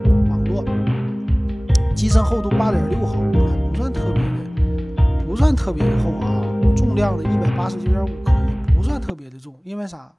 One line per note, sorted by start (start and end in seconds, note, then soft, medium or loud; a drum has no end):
0.00 0.04 G#3 medium
0.00 2.46 G#3 medium
0.00 0.05 C4 medium
0.00 0.46 C4 medium
0.00 0.06 G4 medium
0.00 0.46 G4 medium
0.00 0.07 A#4 loud
0.00 0.46 A#4 loud
0.05 0.54 G#1 loud
0.05 2.47 C4 medium
0.05 2.47 G4 medium
0.05 2.48 A#4 medium
0.05 kick loud
0.05 closed hi-hat medium
0.05 cabasa soft
0.26 closed hi-hat soft
0.26 cabasa soft
0.46 closed hi-hat medium
0.67 0.80 G#2 medium
0.67 0.87 C4 medium
0.67 0.87 G4 medium
0.67 0.87 C5 medium
0.67 snare soft
0.67 closed hi-hat soft
0.67 cabasa medium
0.87 snare loud
0.87 closed hi-hat soft
0.87 cabasa soft
1.08 muted clean electric guitar stroke soft
1.08 closed hi-hat soft
1.08 cabasa soft
1.28 kick medium
1.28 closed hi-hat medium
1.49 closed hi-hat soft
1.49 cabasa medium
1.69 1.91 C4 medium
1.69 1.91 G4 medium
1.69 1.91 A#4 loud
1.69 kick loud
1.69 closed hi-hat soft
1.69 cabasa soft
1.91 2.03 G#1 medium
1.91 closed hi-hat soft
1.91 cabasa soft
2.10 2.49 D#5 medium
2.10 muted clean electric guitar stroke soft
2.10 kick loud
2.10 closed hi-hat medium
2.31 closed hi-hat soft
2.31 cabasa medium
2.51 3.29 G#3 medium
2.51 2.93 C4 medium
2.51 3.29 C4 medium
2.51 2.93 G4 medium
2.51 3.29 G4 medium
2.51 2.93 A#4 medium
2.51 3.30 A#4 loud
2.51 2.71 F5 medium
2.51 snare loud
2.51 closed hi-hat soft
2.51 cabasa soft
2.73 2.85 D#2 medium
2.73 3.30 G5 medium
2.73 closed hi-hat soft
2.73 cabasa soft
2.92 3.06 G#1 medium
2.92 closed hi-hat medium
3.14 3.26 G#2 medium
3.14 closed hi-hat soft
3.14 cabasa medium
3.33 3.83 C#2 loud
3.33 5.75 F3 medium
3.33 5.75 C#4 medium
3.33 3.65 D#4 loud
3.33 5.76 D#4 medium
3.33 3.65 F4 medium
3.33 3.65 A#4 loud
3.33 5.77 A#4 medium
3.33 kick loud
3.33 closed hi-hat medium
3.33 cabasa soft
3.55 closed hi-hat soft
3.55 cabasa soft
3.74 closed hi-hat medium
3.96 4.08 G#1 medium
3.96 4.16 D#4 medium
3.96 4.16 F4 medium
3.96 4.16 A#4 loud
3.96 closed hi-hat soft
3.96 cabasa medium
4.16 snare loud
4.16 closed hi-hat soft
4.16 cabasa soft
4.37 muted clean electric guitar stroke soft
4.37 closed hi-hat soft
4.37 cabasa soft
4.57 kick medium
4.57 closed hi-hat medium
4.78 closed hi-hat soft
4.78 cabasa medium
4.98 5.19 D#4 medium
4.98 5.19 F4 medium
4.98 5.19 A#4 medium
4.98 kick loud
4.98 closed hi-hat medium
4.98 cabasa soft
5.19 closed hi-hat soft
5.19 cabasa soft
5.39 muted clean electric guitar stroke soft
5.39 kick loud
5.39 closed hi-hat medium
5.60 muted fretless electric bass stroke soft
5.60 closed hi-hat medium
5.60 cabasa medium
5.80 6.06 A#1 medium
5.80 6.57 G#3 loud
5.80 6.58 C4 medium
5.80 6.21 D#4 medium
5.80 6.21 F4 medium
5.80 6.58 G4 medium
5.80 6.20 A#4 medium
5.80 6.58 A#4 loud
5.80 snare loud
5.80 closed hi-hat medium
5.80 cabasa soft
6.02 closed hi-hat soft
6.02 cabasa soft
6.21 6.47 G#2 medium
6.21 7.04 C4 medium
6.21 7.04 G4 medium
6.21 7.04 A#4 loud
6.21 closed hi-hat medium
6.43 closed hi-hat medium
6.43 cabasa medium
6.61 7.12 G#1 loud
6.61 9.04 G#3 medium
6.61 9.04 C4 medium
6.61 9.05 G4 medium
6.61 9.05 A#4 medium
6.61 kick loud
6.61 closed hi-hat medium
6.61 cabasa soft
6.84 closed hi-hat soft
6.84 cabasa soft
7.04 closed hi-hat medium
7.25 7.37 G#2 medium
7.25 7.45 C4 medium
7.25 7.45 G4 medium
7.25 7.45 C5 loud
7.25 snare soft
7.25 closed hi-hat medium
7.25 cabasa medium
7.45 snare loud
7.45 closed hi-hat medium
7.45 cabasa soft
7.65 muted clean electric guitar stroke soft
7.65 closed hi-hat soft
7.65 cabasa soft
7.86 kick medium
7.86 closed hi-hat medium
8.07 closed hi-hat medium
8.07 cabasa medium
8.27 8.48 C4 medium
8.27 8.48 G4 medium
8.27 8.48 A#4 loud
8.27 kick loud
8.27 closed hi-hat medium
8.27 cabasa soft
8.48 snare soft
8.48 closed hi-hat soft
8.48 cabasa soft
8.68 muted clean electric guitar stroke soft
8.68 kick loud
8.68 closed hi-hat medium
8.89 closed hi-hat medium
8.89 cabasa medium